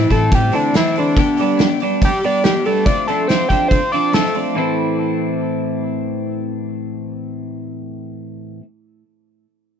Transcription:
Already playing: E3 A3 E4
0.09 A2 E3 A3 C4 E4 A4, kick, open hi-hat
0.32 A2 G4, kick, open hi-hat
0.52 E3 A3 C4 D4 E4 A4, open hi-hat
0.73 E3 A3 C4 E4, snare, open hi-hat
0.87 snare
0.96 E3 C4 D4 E4 A4, open hi-hat
1.17 B3 D4 G4, kick, open hi-hat
1.36 D4 G4, open hi-hat
1.41 G3 B3 D4
1.57 B3 D4 G4, snare, open hi-hat
1.80 G3 B3 D4 G4, open hi-hat
2.02 G4, kick, open hi-hat
2.21 G3 B3 D4 G4, open hi-hat
2.25 D5
2.44 B3 D4 G4, snare, open hi-hat
2.65 G3 B3 D4 G4 A4, open hi-hat
2.86 A3 C4 F4 D5, kick, open hi-hat
3.07 F3 C4 D4 F4 A4, open hi-hat
3.27 A3 C4 F4 C5, snare, open hi-hat
3.49 F3 C4 D4 F4 A4 G5, kick, open hi-hat
3.68 C5, kick, open hi-hat
3.91 F3 C4 D4 F4 A4 D5, open hi-hat
4.13 A3 C4 F4 A4, snare, open hi-hat
4.25 snare
4.35 F3 C4 D4 A4, open hi-hat
4.54 A2 E3 A3 C4 E4
4.59 C4 A4

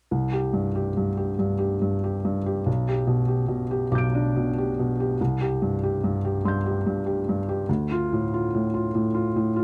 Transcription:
0.11 C2
0.32 G4
0.53 G2
0.75 G4
0.97 G2
1.17 G4
1.39 G2
1.59 G4
1.81 G2
2.04 G4
2.25 G2
2.46 G4
2.66 B1
2.88 G4
3.07 B2
3.28 G4
3.48 B2
3.71 G4
3.91 B1 D6 G6
3.98 D7
4.15 D4
4.36 B2
4.58 G4
4.79 B2
5.00 G4
5.21 C2
5.41 G4
5.62 G2
5.83 G4
6.04 G2
6.25 G4
6.45 G2 C6 G6
6.66 G4
6.86 G2
7.06 G4
7.29 G2
7.49 G4
7.69 D2
7.91 F4
8.13 A2
8.34 F4
8.54 A2
8.74 F4
8.95 A2
9.15 F4
9.36 A2
9.56 F4

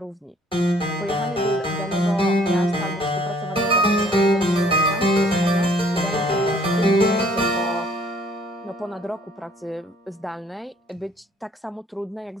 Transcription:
0.52 F3
0.81 D#3
1.09 D3
1.36 C3
1.64 D#3
1.91 F3
2.19 G3
2.46 F3
2.73 D#3
3.00 D3
3.56 A#3 D5
3.70 D#5
3.84 G#3 D5
3.98 C5
4.12 G3 A#4
4.41 F3 C5
4.56 D5
4.71 D#3 D#5
4.85 D5
5.01 G3 C5
5.16 A#4
5.31 F3 C5
5.47 D5
5.63 C5
5.79 A#4
5.96 D#3 C5
6.13 D3
6.29 C3
6.47 D#3
6.64 F3 D5
6.83 G3
7.00 A3 C5
7.19 A#3
7.37 A#3 F4 A#4 D5

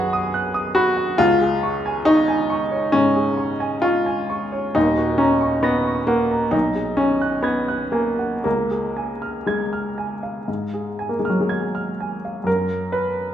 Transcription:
Already playing: F#2 F#4 G#4 B4 F#5 B5 D#6 F#6
0.13 D#6
0.34 F#6
0.54 D#6
0.75 F#4 B5
0.97 F#5
1.18 C#2 F4
1.41 G#4
1.63 C#6
1.86 G#5
2.05 D#4 C#6
2.28 G#5
2.50 C#6
2.72 C#5
2.92 G#2 C#4
3.16 G#4
3.38 C#6
3.60 G#5
3.82 F4 C#6
4.06 G#5
4.30 C#6
4.52 C#5
4.75 D#1 D#2 D#4
4.98 F#4
5.18 C#4 A#5
5.41 C#6
5.63 B3 A#6
5.85 C#6
6.07 A#3 F#5
6.31 A#5
6.51 B1 D#4
6.75 G#4
6.97 C#4 G#5
7.22 F#6
7.43 B3 G#6
7.68 F#6
7.92 A#3 G#5
8.19 F#5
8.44 C#2 A#3
8.70 G#4
8.97 G#5
9.22 F6
9.47 G#3 G#6
9.73 F6
9.98 G#5
10.23 F5
10.48 G#2
10.74 G#4
10.99 G#5
11.09 A#3
11.19 G#3
11.25 F6
11.29 F#3
11.40 G#3
11.49 G#6
11.75 F6
12.00 G#5
12.25 F5
12.44 F#2 A#4
12.92 B4

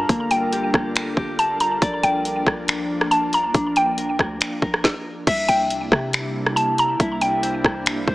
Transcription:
Already playing: G3 D4 F4 A4 A#4
0.09 G1 A#3, kick, closed hi-hat
0.31 G5, closed hi-hat
0.53 G4, closed hi-hat
0.74 G1, kick, cross-stick
0.96 finger snap, closed hi-hat
1.17 G1 G4, kick
1.39 A5, closed hi-hat
1.60 A#5, closed hi-hat
1.82 A#1 F3 A#3 D4 D5, kick, closed hi-hat
2.03 A#1 G5, closed hi-hat
2.25 closed hi-hat
2.47 A#1, kick, cross-stick
2.68 finger snap, closed hi-hat
3.01 cross-stick
3.11 A5, closed hi-hat
3.33 A#5, closed hi-hat
3.54 A#1 D4, kick, closed hi-hat
3.76 G5, closed hi-hat
3.98 A#4, closed hi-hat
4.19 D2, kick, cross-stick
4.41 finger snap, closed hi-hat
4.62 A#1 A#4, kick
4.74 cross-stick
4.84 kick, snare
5.27 C2 C3 G3 A#3 D4 E4 E5, kick, closed hi-hat, crash
5.48 C2 G5, closed hi-hat
5.70 closed hi-hat
5.92 C3, kick, cross-stick
6.13 finger snap, closed hi-hat
6.46 cross-stick
6.56 A5, closed hi-hat
6.78 A#5, closed hi-hat
7.00 C2 E4, kick, closed hi-hat
7.21 G5, closed hi-hat
7.43 C5, closed hi-hat
7.64 C2, kick, cross-stick
7.86 finger snap, closed hi-hat
8.07 C2 C5, kick

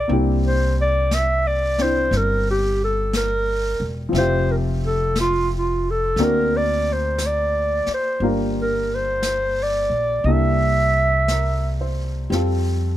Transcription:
Already playing: C4 G4 A4 D5
0.08 C2 A#3 C4 D4 E4, brush sweep
0.13 G4
0.46 C5
0.81 D5
1.11 E5, brush sweep, snare, hi-hat pedal
1.47 D5
1.78 C4 D4 E4 C5, snare
2.11 G1, brush sweep, snare
2.17 A#4
2.50 G4
2.84 A4
3.13 A#4, brush sweep, snare, hi-hat pedal
3.80 E1
4.09 F3 C4
4.13 F1 E5, brush sweep, snare
4.17 F4 G4 C5
4.52 A#4
4.86 A4
5.16 brush sweep, snare, hi-hat pedal
5.20 F4
5.57 F4
5.91 A4
6.16 D2 A#3 C4 D4 F#4 A#4, brush sweep, snare
6.24 A#4
6.57 D5
6.93 C5
7.18 brush sweep, snare, hi-hat pedal
7.27 D5
7.86 muted upright bass stroke, snare
7.94 C5
8.20 G1 G3 A#3 D4 F4 A#4, brush sweep
8.62 A#4
8.95 C5
9.23 brush sweep, snare, hi-hat pedal
9.63 D5
9.90 A#1
10.24 C2 G3 A#3 D4 E4 A4 D#5, brush sweep
10.32 E5
11.28 A#4, brush sweep, snare, hi-hat pedal
11.81 C5
12.30 F2 G3 C4 F4, brush sweep, snare
12.35 A4

